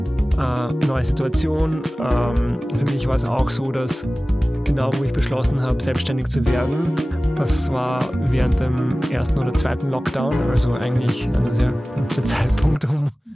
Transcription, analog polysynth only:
0.00 2.06 C#4 medium
0.00 2.07 F4 medium
0.00 2.07 F#4 medium
0.00 2.07 A#4 medium
2.10 6.17 D4 medium
2.10 6.17 F4 medium
2.10 6.17 G#4 medium
2.10 6.18 B4 medium
6.46 10.27 C#4 medium
6.46 10.27 F4 medium
6.46 10.27 F#4 medium
6.46 10.28 A#4 medium
10.31 12.75 D4 medium
10.31 12.75 F4 medium
10.31 12.75 G#4 medium
10.31 12.75 B4 medium

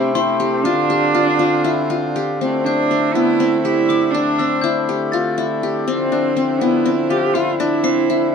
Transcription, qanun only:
0.00 1.01 C4 medium
0.00 0.66 D4 medium
0.00 0.15 E4 medium
0.00 0.39 G4 medium
0.15 0.71 E4 medium
0.40 0.90 G4 medium
0.65 1.14 F4 medium
0.90 2.15 G4 medium
1.15 1.39 F4 medium
1.39 1.70 F4 medium
1.64 1.96 E4 medium
1.90 3.24 F4 medium
2.16 3.41 G4 medium
2.41 2.90 C4 medium
2.66 4.14 D4 medium
2.91 3.21 C4 medium
3.15 3.46 B3 medium
3.40 4.39 C4 medium
3.65 4.88 G4 medium
3.90 4.63 E4 medium
4.14 5.64 D4 medium
4.39 5.87 C4 medium
4.64 5.19 E4 medium
4.89 5.63 G4 medium
5.13 5.44 F4 medium
5.38 6.77 E4 medium
5.63 6.89 G4 medium
5.88 6.36 C4 medium
6.12 7.59 D4 medium
6.37 6.67 C4 medium
6.61 6.92 B3 medium
6.86 7.83 C4 medium
7.10 7.41 F4 medium
7.35 8.09 E4 medium
7.60 8.35 D4 medium
7.84 8.35 C4 medium
8.10 8.35 E4 medium

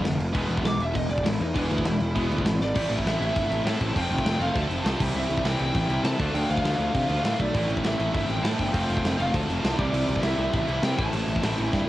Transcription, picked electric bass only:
0.03 0.32 F1 medium
0.34 0.48 E1 medium
0.48 0.63 E1 medium
0.63 0.78 B1 medium
0.78 0.93 E1 medium
0.95 1.09 E1 medium
1.09 1.24 E1 medium
1.25 1.39 A1 medium
1.40 1.54 E2 medium
1.55 1.69 E1 loud
1.70 1.84 D2 medium
1.85 1.99 E1 loud
2.00 2.14 E1 medium
2.16 2.29 E1 medium
2.30 2.44 D2 medium
2.44 2.73 G#1 medium
2.76 2.85 A1 loud
2.90 3.00 A1 medium
3.05 3.15 A1 medium
3.20 3.30 A1 loud
3.36 3.46 G1 loud
3.50 3.60 A1 medium
3.65 3.75 A2 medium
3.81 3.90 A1 medium
3.96 4.05 F1 medium
4.11 4.20 F1 loud
4.25 4.35 F1 loud
4.39 4.49 F1 loud
4.55 4.65 D2 loud
4.70 4.80 F1 medium
4.85 4.94 C2 medium
5.00 5.10 C2 loud
5.15 5.25 C2 loud
5.30 5.39 C2 loud
5.44 5.54 C2 medium
5.61 5.70 C2 loud
5.75 5.84 A1 medium
5.89 5.99 C2 medium
6.04 6.14 C3 medium
6.20 6.29 D2 medium
6.34 6.44 D2 loud
6.50 6.59 D2 loud
6.64 6.74 D2 loud
6.78 6.88 D2 loud
6.95 7.04 C3 medium
7.10 7.19 D2 medium
7.24 7.34 A2 medium
7.39 7.49 B1 medium
7.54 7.64 A1 medium
7.69 7.79 A1 medium
7.84 7.94 A1 medium
7.99 8.09 A1 medium
8.14 8.24 G1 medium
8.29 8.39 A1 medium
8.44 8.54 A2 medium
8.59 8.69 G1 medium
8.74 8.84 F1 medium
8.90 8.99 F1 loud
9.04 9.14 F1 medium
9.20 9.29 F1 loud
9.34 9.44 D2 medium
9.49 9.59 F1 loud
9.64 9.74 C2 medium
9.79 9.88 C2 loud
9.93 10.03 C2 loud
10.09 10.18 C2 loud
10.23 10.33 C2 loud
10.38 10.48 C2 loud
10.54 10.63 A1 medium
10.68 10.78 C2 medium
10.83 10.93 C3 medium
10.99 11.08 A1 medium
11.13 11.23 A1 medium
11.28 11.38 A1 loud
11.43 11.53 A1 medium
11.59 11.69 A1 loud
11.73 11.83 G2 medium

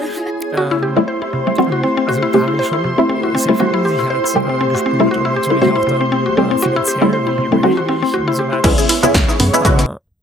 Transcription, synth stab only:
0.96 1.43 G3 loud
0.96 1.44 A3 medium
0.96 1.44 C4 medium
0.96 1.44 E4 loud
1.47 1.56 G3 medium
1.47 1.56 A3 medium
1.47 1.57 C4 medium
1.47 1.57 E4 medium
1.58 1.70 G3 medium
1.58 1.70 A3 medium
1.58 1.70 C4 medium
1.58 1.71 F#4 loud
2.33 2.46 G3 medium
2.33 2.46 A3 medium
2.33 2.46 C4 medium
2.33 2.46 G4 loud
2.98 3.45 G3 loud
2.98 3.45 A3 medium
2.98 3.45 C4 medium
2.98 3.45 E4 loud
3.48 3.58 G3 medium
3.48 3.58 A3 medium
3.48 3.58 C4 medium
3.48 3.58 E4 medium
3.60 3.72 G3 medium
3.60 3.72 A3 medium
3.60 3.72 C4 medium
3.60 3.72 F#4 loud
4.35 4.47 G3 medium
4.35 4.48 A3 medium
4.35 4.48 C4 medium
4.35 4.48 G4 loud
4.99 5.47 G3 loud
4.99 5.47 A3 medium
4.99 5.47 C4 medium
4.99 5.47 E4 loud
5.50 5.60 G3 medium
5.50 5.60 A3 medium
5.50 5.60 C4 medium
5.50 5.60 E4 medium
5.61 5.74 G3 loud
5.61 5.74 A3 medium
5.61 5.74 C4 medium
5.61 5.74 F#4 loud
6.37 6.49 G3 medium
6.37 6.49 A3 medium
6.37 6.49 C4 medium
6.37 6.50 G4 loud
7.01 7.48 G3 loud
7.01 7.49 A3 medium
7.01 7.49 C4 medium
7.01 7.49 E4 loud
7.52 7.61 G3 medium
7.52 7.62 A3 medium
7.52 7.62 C4 medium
7.52 7.62 E4 medium
7.63 7.75 G3 medium
7.63 7.75 A3 medium
7.63 7.75 C4 medium
7.63 7.76 F#4 loud
8.64 8.97 G#3 loud
8.64 8.98 B3 loud
8.64 8.98 C#4 medium
8.64 8.98 E4 loud
9.03 9.50 G#3 loud
9.03 9.50 B3 medium
9.03 9.50 C#4 medium
9.03 9.51 E4 loud
9.53 9.63 G#3 medium
9.53 9.63 B3 medium
9.53 9.63 C#4 medium
9.53 9.63 E4 medium
9.64 9.77 G#3 loud
9.64 9.77 B3 medium
9.64 9.77 C#4 medium
9.64 9.77 F#4 loud

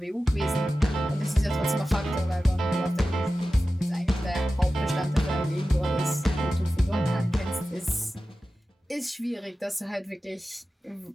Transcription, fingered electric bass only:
0.28 0.49 D2 loud
0.55 0.65 D3 loud
0.67 0.78 D3 medium
0.82 1.03 D2 loud
1.09 1.30 D3 medium
1.36 1.58 D2 medium
1.63 1.84 D3 loud
1.91 2.12 D2 medium
2.17 2.39 E2 medium
2.45 2.66 F2 medium
2.72 2.82 F3 loud
2.85 2.96 F3 medium
2.99 3.21 F2 loud
3.26 3.48 F3 medium
3.54 3.75 F2 medium
3.81 4.02 F3 loud
4.08 4.29 A#1 medium
4.35 4.56 C2 medium
4.62 4.83 D2 loud
4.89 5.00 D3 loud
5.02 5.13 D3 medium
5.16 5.38 D2 loud
5.43 5.65 D3 loud
5.70 5.92 D2 loud
5.97 6.19 D3 medium
6.25 6.46 D2 loud
6.51 6.73 E2 medium
6.79 7.01 F2 loud
7.06 7.17 F3 loud
7.19 7.30 F3 medium
7.33 7.55 F2 medium
7.61 7.82 F3 medium
7.87 8.09 A2 medium
8.14 8.36 A2 medium
8.42 8.53 A1 medium
8.55 8.66 A2 medium
8.69 8.80 A1 medium
8.83 8.94 A2 medium

